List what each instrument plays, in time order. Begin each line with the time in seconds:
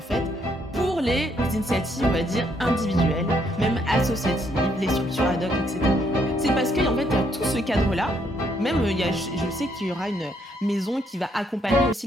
Already playing: felt piano C5 C6
0.11 double bass section E1, cello section E2, viola section G3, french horn section G3 E4, violin section G4 E5, taiko
0.43 double bass section E1, cello section E2, viola section G3, violin section G4 E5
0.60 taiko
0.74 double bass section E1, cello section E2, viola section G3, violin section G4 E5
1.06 double bass section E1, cello section E2, viola section B3, violin section G4 E5, taiko
1.38 double bass section E1, cello section E2, viola section B3, violin section G4 E5
1.69 double bass section E1, cello section E2 E3, viola section B3, violin section G4 E5, taiko low
2.01 double bass section E1, cello section E2, french horn section G3 E4, viola section B3, violin section G4 E5, taiko
2.33 double bass section E1, cello section E2, viola section B3, violin section G4 E5
2.51 taiko
2.63 double bass section E1, cello section E2, viola section B3, violin section G4 E5, felt piano B4 D6
2.97 double bass section E1, cello section E2, viola section B3, violin section G4 E5, taiko
3.28 double bass section E1, cello section E2, viola section B3, violin section G4 E5
3.46 taiko low-mid
3.61 double bass section E1, cello section E2 E3, viola section B3, violin section G4 E5, taiko high
3.77 taiko low
3.92 cello section C2 C3, double bass section C2, french horn section G3 D#4, viola section C4, violin section G4 D#5, taiko
4.24 double bass section C2, cello section C2 C3, viola section C4, violin section G4 D#5
4.41 taiko
4.55 cello section C2 C3, double bass section C2, viola section C4, violin section G4 D#5
4.87 double bass section C2, cello section C2 C3, viola section C4, violin section G4 D#5, taiko
5.18 double bass section C2, cello section C2 C3, viola section C4, violin section G4 D#5, felt piano F5
5.49 cello section C2 C4, double bass section C2, viola section C4, violin section G4 D#5, taiko low
5.81 double bass section C2, cello section C2 C3, viola section C4, violin section G4 D#5, taiko
6.14 cello section C2 C3, double bass section C2, viola section C4, violin section G4 D#5
6.31 taiko
6.46 cello section C2 C3, double bass section C2, viola section C4, violin section G4 D#5
6.78 cello section C2 C3, double bass section C2, viola section C4, violin section G4 D#5, felt piano D6, taiko
7.10 cello section C2 C3, double bass section C2, viola section C4, violin section G4 D#5
7.41 cello section C2 C4, double bass section C2, viola section C4, violin section G4 D#5, taiko low
7.74 double bass section E1, cello section E2, french horn section G3 E4, viola section B3, violin section G4 E5 B5, taiko
8.06 double bass section E1, cello section E2, viola section B3, violin section G4 E5
8.25 taiko
8.39 double bass section E1, cello section E2, viola section B3, violin section G4 E5 C6
8.71 double bass section E1, cello section E2, viola section B3, violin section G4 E5, taiko
9.05 double bass section E1, cello section E2, viola section B3, violin section G4 E5
9.37 double bass section E1, cello section E2 E3, viola section B3, violin section G4 E5, taiko low
11.69 double bass section A#1, cello section A#2, french horn section A#3 C#4, viola section C#4, violin section F4 C#5, taiko, impact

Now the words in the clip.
fait pour les initiatives, on va dire individuelles, même associatives, les structures ad hoc, etc. C'est parce qu'en fait, il y a tout ce cadre-là même, il y a, je sais qu'il y aura une maison qui va accompagner aussi